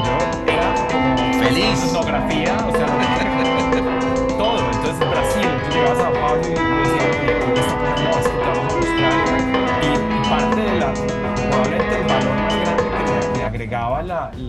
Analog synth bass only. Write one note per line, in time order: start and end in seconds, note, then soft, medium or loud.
0.20 0.33 E2 loud
0.33 0.55 A2 medium
0.61 0.73 A2 loud
0.76 0.86 E1 loud
0.90 1.12 A1 loud
1.17 1.69 A1 loud
1.74 2.26 A1 medium
2.30 2.42 C2 loud
2.87 2.99 E1 loud
3.02 3.12 A2 medium
3.43 3.95 A1 medium
4.01 4.59 A1 medium
4.57 4.79 E1 medium
4.86 4.98 A2 medium
5.14 5.26 E2 medium
5.43 5.65 A1 loud
5.71 6.22 A1 loud
6.27 6.79 A1 loud
6.84 6.95 A1 loud
7.40 7.52 E1 medium
7.56 7.66 A2 medium
7.97 8.48 A1 medium
8.53 9.05 A1 medium
9.25 9.39 E2 medium
9.39 9.61 A2 medium
9.67 9.79 A2 loud
9.82 9.92 A1 loud
9.96 10.17 A1 loud
10.23 10.75 A1 medium
10.80 11.31 A1 medium
11.37 11.49 A1 loud
11.93 12.05 E1 medium
12.09 12.18 A2 medium
12.50 13.01 A1 loud
13.07 13.48 A1 medium